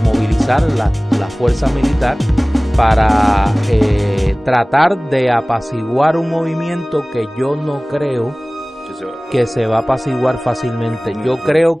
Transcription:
<<
  \new Staff \with { instrumentName = "Synth texture" } { \time 4/4 \key ees \lydian \tempo 4 = 167 r1 | r1 | r1 | <ees' ees'''>1~ |
<ees' ees'''>1~ | <ees' ees'''>1~ | <ees' ees'''>1~ | <ees' ees'''>1 | }
  \new Staff \with { instrumentName = "Analog synth pad" } { \time 4/4 \key ees \lydian <ees' ges' bes' des'' f''>2 r8 <aes ces' ees' ges' bes'>4. | <aes ces' ees' ges' bes'>2~ <aes ces' ees' ges' bes'>8 <aes ces' ees' ges' bes'>4. | <aes ces' ees' ges' bes'>2~ <aes ces' ees' ges' bes'>8 <aes ces' ees' ges' bes'>4. | <c' ees' g' bes' ees''>1~ |
<c' ees' g' bes' ees''>1 | <c' ees' g' bes' ees''>1 | <ees' ges' bes' des'' f''>1~ | <ees' ges' bes' des'' f''>1 | }
  \new Staff \with { instrumentName = "808-style bass" } { \clef bass \time 4/4 \key ees \lydian aes,4. aes,2 r8 | aes,,4.~ aes,,16 r16 aes,8 des,4 des,8~ | des,4. aes,2 bes,,16 aes,,16 | r1 |
r1 | r1 | r1 | r1 | }
  \new DrumStaff \with { instrumentName = "Drums" } \drummode { \time 4/4 <hh bd>16 <hh sn>16 hh16 <hh bd>16 <hh sn>16 hh16 <hh bd>16 sn16 hh16 bd16 hh8 <hh sn>8 hh8 | <hh bd>16 hh16 <hh sn>8 <hh sn>16 bd16 hh8 hh16 bd16 <hh sn>8 <hh sn>16 hh16 <hh bd>8 | <hh bd>16 bd16 <hh sn>32 <hh sn>32 <hh sn>32 <hh sn>32 <hh sn>16 bd16 hh16 sn16 hh16 bd16 <hh sn>16 bd16 hh8 hh16 bd16 | r4 r4 r4 r4 |
r4 r4 r4 r4 | r4 r4 r4 r4 | r4 r4 r4 r4 | r4 r4 r4 r4 | }
>>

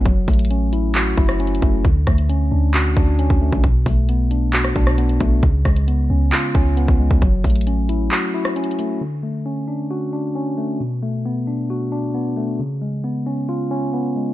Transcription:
<<
  \new Staff \with { instrumentName = "Tine electric piano" } { \time 4/4 \key fis \minor \tempo 4 = 134 fis8 a8 cis'8 e'8 fis'8 e'8 cis'8 a8 | d8 a8 cis'8 d'8 fis'8 d'8 cis'8 a8 | b,8 a8 b8 d'8 fis'8 d'8 b8 a8 | cis8 gis8 b8 cis'8 eis'8 cis'8 b8 gis8 |
fis8 a8 cis'8 e'8 fis'8 e'8 cis'8 a8 | d8 a8 cis'8 d'8 fis'8 d'8 cis'8 a8 | b,8 a8 b8 d'8 fis'8 d'8 b8 a8 | cis8 gis8 b8 cis'8 eis'8 cis'8 b8 gis8 | }
  \new Staff \with { instrumentName = "808-style bass" } { \clef bass \time 4/4 \key fis \minor fis,,8 a,,2 fis,,4 fis,,8 | d,8 d,4 d,4 d,8. d,8 b,,16~ | b,,8 b,,2 b,,4 b,,8 | cis,8 cis,4 cis,8 r8 cis,8. cis,8 cis,16 |
fis,,8 a,,4. r2 | r1 | r1 | r1 | }
  \new DrumStaff \with { instrumentName = "Drums" } \drummode { \time 4/4 <hh bd>8 <hh hho bd>32 hh32 hh32 hh32 hh8 hh8 <hc hh>8 bd16 ss16 \tuplet 3/2 { hh16 hh16 hh16 <hh bd>16 r16 r16 } | <hh bd>8 <hh bd ss>16 hh16 hh4 <hc hh>8 <hh bd>8 hh16 bd8 bd16 | <hh bd>8 <hho bd>8 hh8 hh8 <hc hh>16 ss16 bd16 ss16 hh16 hh16 <hh bd>8 | <hh bd>8 <hh bd ss>16 hh16 hh4 <hc hh>8 <hh bd>8 hh16 bd8 bd16 |
<hh bd>8 <hh hho bd>32 hh32 hh32 hh32 hh8 hh8 <hc hh>8. ss16 \tuplet 3/2 { hh16 hh16 hh16 hh16 r16 r16 } | r4 r4 r4 r4 | r4 r4 r4 r4 | r4 r4 r4 r4 | }
>>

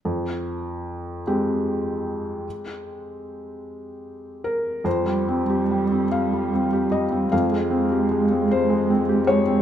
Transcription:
<<
  \new Staff \with { instrumentName = "Felt piano" } { \time 6/8 \key f \minor \tempo 4. = 50 << { r2. | r2 r8 bes'8 | c''4. f''4 ees''8 | f''4. c''4 des''8 | } \\ { f,4. <aes c' g'>4.~ | <aes c' g'>2. | f,16 g16 c'16 g'16 g16 c'8 g16 c'16 g'16 g16 c'16 | f,16 aes16 c'16 g'16 aes16 c'8 aes16 c'16 g'16 aes16 c'16 | } >> }
  \new Staff \with { instrumentName = "Cello" } { \clef bass \time 6/8 \key f \minor r2. | r2. | g2. | aes2. | }
>>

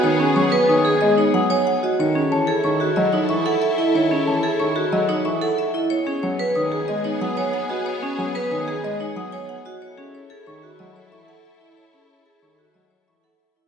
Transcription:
<<
  \new Staff \with { instrumentName = "Celesta" } { \time 6/4 \key fis \dorian \tempo 4 = 184 r4 cis'''8 r8 dis'''8 r8 dis''8 r8 dis'''8 r4. | r4 a''8 r8 cis'''8 r8 dis''8 r8 cis'''8 r4. | r4 a''8 r8 cis'''8 r8 dis''8 r8 cis'''8 r4. | r2 dis'''8 r8 dis''8 r8 dis'''8 r4. |
r2 dis'''8 r8 dis''8 r8 dis'''8 r4. | r2 cis'''8 r4. cis'''8 r4. | r2 cis'''8 r4. cis'''8 r4. | }
  \new Staff \with { instrumentName = "Marimba" } { \time 6/4 \key fis \dorian cis''8 gis'8 cis''8 b'8 cis''8 gis'8 dis''8 cis''8 fis''8 gis''8 fis''8 dis''8 | cis''8 gis'8 cis''8 a'8 cis''8 gis'8 dis''8 cis''8 e''8 fis''8 e''8 dis''8 | cis''8 gis'8 cis''8 a'8 cis''8 gis'8 dis''8 cis''8 e''8 fis''8 e''8 dis''8 | cis''8 gis'8 cis''8 b'8 cis''8 gis'8 dis''8 cis''8 fis''8 gis''8 fis''8 dis''8 |
cis''8 gis'8 cis''8 b'8 cis''8 gis'8 dis''8 cis''8 fis''8 gis''8 fis''8 dis''8 | cis''8 gis'8 cis''8 a'8 cis''8 gis'8 dis''8 cis''8 e''8 fis''8 e''8 dis''8 | cis''8 gis'8 cis''8 a'8 cis''8 gis'8 dis''8 cis''8 e''8 fis''8 e''8 dis''8 | }
  \new Staff \with { instrumentName = "String section" } { \time 6/4 \key fis \dorian <b gis'>1~ <b gis'>4. r8 | <e' a'>1.~ | <e' a'>1~ <e' a'>4. r8 | <b gis'>1.~ |
<b gis'>1~ <b gis'>4. r8 | <e' a'>1.~ | <e' a'>1~ <e' a'>4. r8 | }
  \new Staff \with { instrumentName = "Vibraphone" } { \time 6/4 \key fis \dorian r8 cis'8 r8 b'8 r8 gis'8 r8 dis'8 r8 cis''8 r8 fis'8 | r8 cis'8 r8 gis'8 r8 fis'8 r8 dis'8 r8 a'8 r8 e'8 | r8 cis'8 r8 gis'8 r8 fis'8 r8 dis'8 r8 a'8 r8 e'8 | r8 cis'8 r8 b'8 r8 gis'8 r8 dis'8 r8 cis''8 r8 fis'8 |
r8 cis'8 r8 b'8 r8 gis'8 r8 dis'8 r8 cis''8 r8 fis'8 | r8 cis'8 r8 gis'8 r8 fis'8 r4. a'8 r8 e'8 | r8 cis'8 r8 gis'8 r8 fis'8 r4. a'8 r8 e'8 | }
  \new Staff \with { instrumentName = "Grand piano" } { \clef bass \time 6/4 \key fis \dorian dis8 r8 fis8 r8 dis8 r8 gis8 r8 fis8 r4. | dis8 r8 e8 r8 dis8 r8 fis8 r8 e8 r4. | dis8 r8 e8 r8 dis8 r8 fis8 r8 e8 r4. | r4 fis8 r8 dis8 r8 gis8 r8 fis8 r4. |
r4 fis8 r8 dis8 r8 gis8 r8 fis8 r4. | r2 dis8 r8 fis8 r8 e8 r4. | r2 dis8 r8 fis8 r8 e8 r4. | }
>>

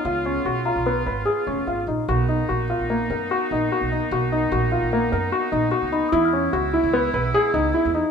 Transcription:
<<
  \new Staff \with { instrumentName = "Celesta" } { \time 5/4 \key b \lydian \tempo 4 = 148 r4. ais''4 r2 r8 | r1 r4 | r1 r8 b''16 dis'''16 | eis'''4 r1 | }
  \new Staff \with { instrumentName = "Grand piano" } { \time 5/4 \key b \lydian eis'8 cis'8 fis'8 eis'8 b8 b'8 gis'8 cis'8 eis'8 dis'8 | fis'8 dis'8 fis'8 eis'8 ais8 ais'8 fis'8 dis'8 fis'8 dis'8 | fis'8 dis'8 fis'8 eis'8 ais8 ais'8 fis'8 dis'8 fis'8 dis'8 | e'8 cis'8 fis'8 e'8 b8 b'8 gis'8 dis'8 e'8 dis'8 | }
  \new Staff \with { instrumentName = "Woodwind section" } { \time 5/4 \key b \lydian << { <b eis'>1~ <b eis'>4 | <ais dis'>1~ <ais dis'>4~ | <ais dis'>1~ <ais dis'>4 | <gis e'>1~ <gis e'>4 | } \\ { cis1~ cis4 | b1~ b4~ | b1~ b4~ | b1~ b4 | } >> }
  \new Staff \with { instrumentName = "Upright bass" } { \clef bass \time 5/4 \key b \lydian cis,4 b,,8. b,,8. gis,,8 r8 eis,,8 gis,,8 ais,,8 | b,,4 ais,,8. ais,,8. fis,8 r8 ais,,8 r16 b,,8 r16 | b,,4 ais,,8. ais,,8. fis,8 r8 ais,,8 r16 cis,8 r16 | e,4 cis,8. cis,8. b,,8 r8 cis,8 r16 e,8 r16 | }
>>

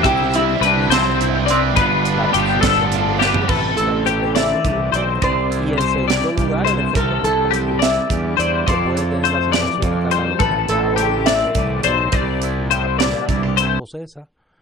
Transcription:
<<
  \new Staff \with { instrumentName = "Clean electric guitar" } { \time 6/8 \key c \major \tempo 4. = 69 e''4 b'8 c''4 d''8 | b'4 g'8 a'4 g'8 | a'4 g'8 d''4 c''8 | d''4 c''8 d''4 c''8 |
a'4 g'8 d''4 c''8 | d''4 c''8 d''4 c''8 | a'4 g'8 d''4 c''8 | d''4 c''8 d''4 c''8 | }
  \new Staff \with { instrumentName = "Resonator guitar played with a steel bar" } { \time 6/8 \key c \major g'8 e'8 d'8 c'4 c'8 | b2~ b8 r8 | b'8 a'4 e''4 d''8 | c''4 r2 |
bes'8 a'4 e''4 d''8 | c''4 r2 | b'8 a'4 e''4 d''8 | c''4 r2 | }
  \new Staff \with { instrumentName = "Clean electric guitar" } { \time 6/8 \key c \major << { e'8 g8 g'8 e'8 e'16 g'16 b'8 | <d' f' b'>8 d'8 f'8 d'8 f'8 b'8 | g'8 c'8 g'8 c'8 g'8 c'8 | g'8 e'8 g'8 e'8 g'8 e'8 |
g'8 e'8 g'8 e'8 g'8 e'8 | a'8 e'8 a'2 | g'8 c'8 g'8 c'8 g'8 c'8 | g'8 e'8 g'8 e'8 e'16 g'16 e'8 | } \\ { c4 g4 g,4 | g,4 g4 d4 | a,4 a4 e4 | c4 g4 g,4 |
c4 g4 g,4 | f4 a8 e8 f8 g8 | a,4 a4 e4 | c4 g4 g,4 | } >> }
  \new Staff \with { instrumentName = "Overdriven electric guitar" } { \time 6/8 \key c \major <c g c' e'>8 <g c' e'>8 <c g c' e'>8 <c g c' e'>4 <g c' e'>8 | <g, d f b d'>8 <f b d'>8 <d f b d'>8 <g, d f b d'>4 <f b d'>8 | r2. | r2. |
r2. | r2. | r2. | r2. | }
  \new Staff \with { instrumentName = "Fingered electric bass" } { \clef bass \time 6/8 \key c \major c,4 c,8 c,4. | g,,4 g,,8 g,,4. | a,,8 a,,4. c,8 b,,8 | c,2 c,4 |
c,8 c,4. e,8 e,8 | f,2 f,4 | a,,8 a,,4. c,8 b,,8 | c,2 c,4 | }
  \new DrumStaff \with { instrumentName = "Drums" } \drummode { \time 6/8 <hh bd>8 hh8 hh8 <hh sn>8 hh8 hh8 | <hh bd>8 hh8 hh8 <hh bd sn>8 hh8 sn16 tomfh16 | <cymc bd>8 hh8 hh8 <hh sn>8 <hh bd>8 hh8 | <hh bd>8 hh8 hh8 <hh sn>8 <hh bd>8 hh8 |
<hh bd>8 hh8 hh8 <hh sn>8 <hh bd>8 hh8 | <hh bd>8 hh8 hh8 <hh sn>8 <hh bd>8 hh8 | <hh bd>8 hh8 hh8 <hh sn>8 <hh bd>8 hh8 | <hh bd>8 hh8 hh8 <hh sn>8 <hh bd>8 hh8 | }
>>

